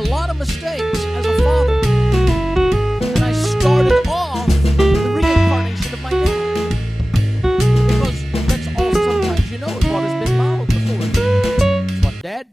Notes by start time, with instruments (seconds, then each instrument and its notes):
0.04 upright bass C#2, ride
0.48 upright bass D#2, hi-hat pedal, ride
0.79 alto saxophone A4, ride
0.93 upright bass E2, alto saxophone G#4, hi-hat pedal, ride
1.24 alto saxophone A4, ride
1.38 upright bass C#2, alto saxophone B4, ride
1.68 alto saxophone A4
1.82 upright bass B1, alto saxophone G#4, hi-hat pedal, ride
2.12 alto saxophone F#4, snare, ride
2.27 upright bass F#1, alto saxophone E4, snare, ride
2.56 alto saxophone F#4, kick
2.72 upright bass G#1, alto saxophone G#4, ride
3.01 alto saxophone B3, muted upright bass stroke, snare
3.16 upright bass A1, alto saxophone D#4, hi-hat pedal, ride
3.45 alto saxophone G#4, ride
3.60 upright bass B1, alto saxophone F#4, hi-hat pedal, ride
3.89 alto saxophone B4, muted upright bass stroke, kick, ride
4.04 upright bass E2, ride
4.34 snare
4.48 upright bass C#2, snare, hi-hat pedal
4.64 snare
4.79 alto saxophone G4, snare
4.91 upright bass G#2, snare
4.96 alto saxophone G#4
5.22 alto saxophone E4, muted upright bass stroke, kick, crash
5.36 upright bass F#2
5.80 upright bass C#2, hi-hat pedal, ride
6.11 alto saxophone F#4, ride
6.25 upright bass E2, alto saxophone G#4, hi-hat pedal, ride
6.55 snare, ride
6.71 upright bass A1, ride
7.00 kick
7.14 upright bass G#1, ride
7.44 alto saxophone F#4, muted upright bass stroke, kick
7.58 upright bass B1, alto saxophone G#4, hi-hat pedal, ride
7.75 snare
7.89 snare, ride
8.03 upright bass C#2, ride
8.34 snare
8.48 upright bass D#2, hi-hat pedal, ride
8.78 alto saxophone F#4, muted upright bass stroke, kick, ride
8.93 upright bass E2, alto saxophone G#4, hi-hat pedal
9.09 snare
9.22 snare, ride
9.37 upright bass G#2, ride
9.67 snare
9.81 upright bass C#3, alto saxophone E4, ride
10.25 upright bass B2, alto saxophone F#4, hi-hat pedal, ride
10.69 upright bass A2, ride
10.85 snare
11.00 snare
11.14 upright bass G2, alto saxophone B4, hi-hat pedal, ride
11.43 muted upright bass stroke, snare, ride
11.58 upright bass F#2, alto saxophone C#5, hi-hat pedal
11.88 ride
12.02 upright bass G#2, ride